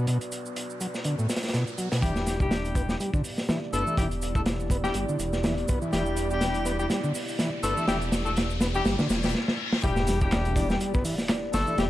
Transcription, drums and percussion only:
0.07 closed hi-hat, shaker
0.21 closed hi-hat, shaker
0.32 closed hi-hat, shaker
0.46 shaker
0.56 closed hi-hat, shaker
0.70 shaker
0.81 closed hi-hat, shaker
0.94 snare, shaker
1.04 closed hi-hat, shaker
1.19 shaker
1.29 snare, closed hi-hat, shaker
1.36 snare, closed hi-hat
1.43 snare, closed hi-hat, shaker
1.48 snare, closed hi-hat
1.53 snare, closed hi-hat, shaker
1.67 closed hi-hat, shaker
1.78 closed hi-hat, shaker
1.92 snare, closed hi-hat, shaker
2.02 kick, closed hi-hat, shaker
2.16 snare, shaker
2.27 snare, closed hi-hat, shaker
2.40 kick, shaker
2.51 snare, closed hi-hat, shaker
2.65 closed hi-hat, shaker
2.75 kick, closed hi-hat, shaker
2.89 snare, shaker
3.00 closed hi-hat, shaker
3.14 kick, shaker
3.24 open hi-hat, shaker
3.38 snare, shaker
3.49 snare, closed hi-hat, shaker
3.73 closed hi-hat, shaker
3.87 shaker
3.97 kick, closed hi-hat, shaker
4.11 closed hi-hat, shaker
4.22 closed hi-hat, shaker
4.35 kick, shaker
4.46 snare, closed hi-hat, shaker
4.60 shaker
4.70 kick, closed hi-hat, shaker
4.84 snare, shaker
4.94 closed hi-hat, shaker
5.09 shaker
5.19 closed hi-hat, shaker
5.33 snare, shaker
5.44 snare, closed hi-hat, shaker
5.58 closed hi-hat
5.68 kick, closed hi-hat, shaker
5.82 shaker
5.93 snare, closed hi-hat, shaker
6.06 shaker
6.17 closed hi-hat, shaker
6.30 shaker
6.41 snare, closed hi-hat, shaker
6.54 closed hi-hat, shaker
6.66 closed hi-hat, shaker
6.79 shaker
6.90 snare, closed hi-hat, shaker
7.04 shaker
7.15 open hi-hat, shaker
7.28 shaker
7.39 snare, closed hi-hat, shaker
7.63 closed hi-hat, shaker
7.77 shaker
7.88 snare, closed hi-hat, shaker
8.02 closed hi-hat, shaker
8.12 snare, closed hi-hat, shaker
8.26 shaker
8.37 snare, closed hi-hat, shaker
8.50 shaker
8.61 snare, closed hi-hat, shaker
8.74 shaker
8.85 snare, closed hi-hat, shaker
8.99 snare, shaker
9.10 snare, closed hi-hat, shaker
9.23 snare, closed hi-hat, shaker
9.29 closed hi-hat
9.35 snare
9.48 snare
9.73 snare
9.83 kick, closed hi-hat, shaker
9.96 snare, shaker
10.07 snare, closed hi-hat, open hi-hat, shaker
10.21 kick, shaker
10.32 snare, clap, closed hi-hat, shaker
10.45 closed hi-hat, shaker
10.56 kick, closed hi-hat, open hi-hat, shaker
10.70 snare, shaker
10.81 closed hi-hat, shaker
10.94 kick, shaker
11.05 open hi-hat, shaker
11.18 snare, shaker
11.29 snare, clap, closed hi-hat, shaker
11.53 snare, closed hi-hat, open hi-hat, shaker
11.67 shaker
11.78 snare, closed hi-hat, shaker

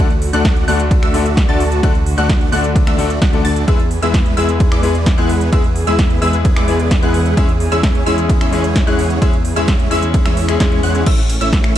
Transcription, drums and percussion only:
0.10 closed hi-hat
0.22 open hi-hat
0.33 closed hi-hat
0.45 kick, snare, closed hi-hat, ride
0.57 closed hi-hat
0.68 open hi-hat
0.80 closed hi-hat
0.91 kick, closed hi-hat, ride
1.03 finger snap, closed hi-hat
1.14 open hi-hat
1.26 closed hi-hat
1.37 kick, snare, closed hi-hat, ride
1.49 closed hi-hat
1.60 open hi-hat
1.72 closed hi-hat
1.83 kick, closed hi-hat, ride
1.95 closed hi-hat
2.06 open hi-hat
2.18 closed hi-hat
2.29 kick, snare, closed hi-hat, ride
2.41 closed hi-hat
2.52 open hi-hat
2.64 closed hi-hat
2.76 kick, closed hi-hat, ride
2.87 finger snap, snare, closed hi-hat
2.99 open hi-hat
3.10 closed hi-hat
3.22 kick, snare, closed hi-hat, ride
3.33 closed hi-hat
3.45 open hi-hat
3.56 closed hi-hat
3.68 kick, closed hi-hat, ride
3.79 closed hi-hat
3.91 open hi-hat
4.02 closed hi-hat
4.14 kick, snare, closed hi-hat, ride
4.26 closed hi-hat
4.37 open hi-hat
4.49 closed hi-hat
4.60 kick, closed hi-hat, ride
4.72 finger snap, closed hi-hat
4.83 open hi-hat
4.95 closed hi-hat
5.06 kick, snare, closed hi-hat, ride
5.18 closed hi-hat
5.29 open hi-hat
5.41 closed hi-hat
5.53 kick, closed hi-hat, ride
5.64 closed hi-hat
5.76 open hi-hat
5.87 closed hi-hat
5.99 kick, snare, closed hi-hat, ride
6.10 closed hi-hat
6.22 open hi-hat
6.33 closed hi-hat
6.45 kick, closed hi-hat, ride
6.56 finger snap, snare, closed hi-hat
6.68 open hi-hat
6.80 closed hi-hat
6.91 kick, snare, closed hi-hat, ride
7.03 closed hi-hat
7.14 open hi-hat
7.26 closed hi-hat
7.37 kick, closed hi-hat, ride
7.49 closed hi-hat
7.60 open hi-hat
7.72 closed hi-hat
7.83 kick, snare, closed hi-hat, ride
7.95 closed hi-hat
8.06 open hi-hat
8.18 closed hi-hat
8.29 kick, closed hi-hat, ride
8.41 finger snap, closed hi-hat
8.53 open hi-hat
8.64 closed hi-hat
8.76 kick, snare, closed hi-hat, ride
8.87 closed hi-hat
8.99 open hi-hat
9.10 closed hi-hat
9.22 kick, closed hi-hat, ride
9.33 closed hi-hat
9.45 open hi-hat
9.56 closed hi-hat
9.68 kick, snare, closed hi-hat, ride
9.79 closed hi-hat
9.91 open hi-hat
10.03 closed hi-hat
10.14 kick, closed hi-hat, ride
10.26 finger snap, snare, closed hi-hat
10.37 open hi-hat
10.49 finger snap, closed hi-hat
10.60 kick, snare, closed hi-hat, ride
10.72 closed hi-hat
10.83 open hi-hat
10.95 closed hi-hat
11.06 kick, closed hi-hat, crash, ride
11.18 closed hi-hat
11.29 open hi-hat, ride
11.41 closed hi-hat
11.53 kick, snare, closed hi-hat, ride
11.64 finger snap, closed hi-hat

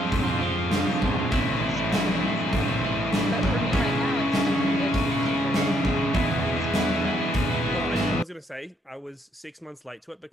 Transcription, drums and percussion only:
0.12 kick, open hi-hat
0.71 snare, open hi-hat
1.02 kick
1.32 kick, open hi-hat
1.93 snare, open hi-hat
2.53 kick, open hi-hat
3.13 snare, open hi-hat
3.43 kick
3.73 kick, open hi-hat
4.33 snare, open hi-hat
4.94 kick, open hi-hat
5.54 snare, open hi-hat
5.85 kick
6.15 kick, open hi-hat
6.74 snare, open hi-hat
7.34 kick, open hi-hat
7.95 snare
8.09 high tom

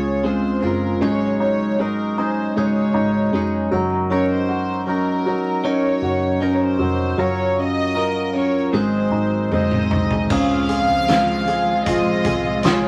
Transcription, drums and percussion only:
9.52 high tom
9.71 mid tom
9.91 mid tom
10.11 floor tom
10.30 kick, crash
10.69 closed hi-hat
11.08 snare, closed hi-hat
11.47 closed hi-hat
11.86 kick, closed hi-hat
12.25 kick, closed hi-hat
12.63 snare, closed hi-hat

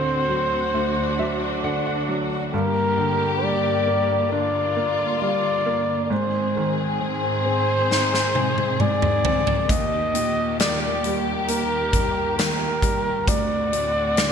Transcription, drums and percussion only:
7.91 snare
8.14 snare
8.35 high tom
8.58 high tom
8.80 mid tom
9.02 mid tom
9.25 floor tom
9.47 floor tom
9.69 kick, closed hi-hat
10.15 closed hi-hat
10.60 snare, closed hi-hat
11.04 closed hi-hat
11.48 closed hi-hat
11.93 kick, closed hi-hat
12.39 snare, closed hi-hat
12.82 kick, closed hi-hat
13.28 kick, closed hi-hat
13.73 closed hi-hat
14.17 snare, closed hi-hat

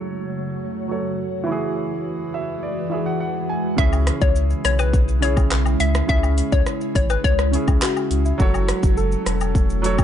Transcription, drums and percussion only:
3.78 kick, shaker
3.93 high woodblock, shaker
4.07 cross-stick, closed hi-hat, cabasa, shaker
4.21 kick, shaker
4.36 shaker
4.50 shaker
4.65 cross-stick, closed hi-hat, cabasa, shaker
4.79 high woodblock, shaker
4.93 kick, shaker
5.08 shaker
5.23 closed hi-hat, cabasa, shaker
5.37 kick, high woodblock, shaker
5.51 cross-stick, clap, shaker
5.66 high woodblock, shaker
5.80 closed hi-hat, cabasa, shaker
5.95 cross-stick, shaker
6.09 kick, shaker
6.23 high woodblock, shaker
6.38 closed hi-hat, cabasa, shaker
6.52 kick, shaker
6.66 cross-stick, shaker
6.81 shaker
6.95 kick, closed hi-hat, cabasa, shaker
7.10 high woodblock, shaker
7.24 kick, shaker
7.39 cross-stick, shaker
7.53 closed hi-hat, cabasa, shaker
7.68 kick, high woodblock, shaker
7.82 cross-stick, clap, shaker
7.97 high woodblock, shaker
8.11 closed hi-hat, cabasa, shaker
8.25 shaker
8.40 kick, shaker
8.54 high woodblock, shaker
8.68 cross-stick, closed hi-hat, cabasa, shaker
8.83 kick, shaker
8.97 shaker
9.12 shaker
9.26 cross-stick, closed hi-hat, cabasa, shaker
9.41 high woodblock, shaker
9.55 kick, shaker
9.70 shaker
9.84 closed hi-hat, cabasa, shaker
9.98 kick, high woodblock, shaker

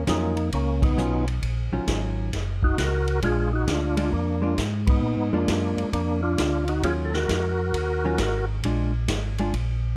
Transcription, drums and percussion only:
0.07 kick, snare, hi-hat pedal, ride
0.37 ride
0.52 kick, ride
0.82 kick, ride
0.98 hi-hat pedal
1.28 ride
1.42 kick, ride
1.87 kick, snare, hi-hat pedal, ride
2.33 kick, snare, ride
2.63 kick
2.78 kick, snare, hi-hat pedal, ride
3.08 ride
3.22 kick, ride
3.67 kick, snare, hi-hat pedal, ride
3.97 ride
4.12 kick
4.58 kick, snare, hi-hat pedal, ride
4.87 kick, ride
5.48 kick, snare, hi-hat pedal, ride
5.78 ride
5.93 kick, ride
6.38 kick, snare, hi-hat pedal, ride
6.68 ride
6.83 kick, ride
7.14 snare
7.29 kick, snare, hi-hat pedal, ride
7.74 kick, ride
8.18 kick, snare, hi-hat pedal, ride
8.63 kick, ride
9.08 kick, snare, hi-hat pedal, ride
9.38 ride
9.54 kick, ride

